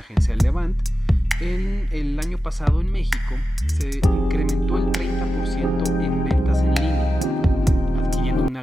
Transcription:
0.17 D#1, kick
0.40 D#1, kick, closed hi-hat
0.86 C#1, closed hi-hat
1.09 D#1, kick
1.31 finger snap, closed hi-hat
2.22 closed hi-hat
2.67 D#1, kick
3.12 finger snap, closed hi-hat
3.58 D#2, closed hi-hat
3.69 closed hi-hat
3.81 D#1, closed hi-hat
3.92 closed hi-hat
4.02 F1 C3 F3 G#3 C4 D#4 G4 G#4 G5, kick, closed hi-hat
4.49 closed hi-hat
4.70 F3 C4 D#4 G4 G#4
4.94 finger snap, closed hi-hat
5.61 F3 C4 D#4 G4 G#4
5.86 closed hi-hat
6.08 G#4
6.31 C2 C5, kick
6.53 D#5
6.76 F5, finger snap, closed hi-hat
6.99 D#5
7.20 C#3 D#3 F3 A#3 C4 C#4 F4 G4 C5 G5, closed hi-hat
7.44 G1, kick
7.67 D#1, kick, closed hi-hat
8.13 closed hi-hat
8.34 D#3 A#3 C4 C#4 F4 G4

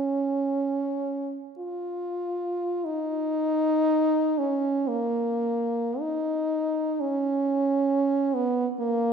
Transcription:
Already playing: C#4
1.59 F4
2.85 D#4
4.38 C#4
4.88 A#3
6.00 D#4
7.00 C#4
8.35 B3
8.79 A#3

